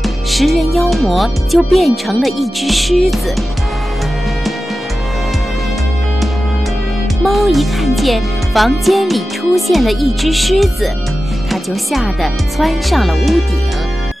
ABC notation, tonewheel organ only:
X:1
M:4/4
L:1/16
Q:"Swing 16ths" 1/4=68
K:Fdor
V:1 name="Tonewheel organ"
[G,CDF]6- [G,CDF] [G,CDF]3 [G,CDF] [G,CDF]4- [G,CDF] | [A,CEg]6- [A,CEg] [A,CEg]8- [A,CEg] | [A,CEG]6- [A,CEG] [A,CEG]8- [A,CEG] | [G,CDF]6- [G,CDF] [G,CDF]8- [G,CDF] |]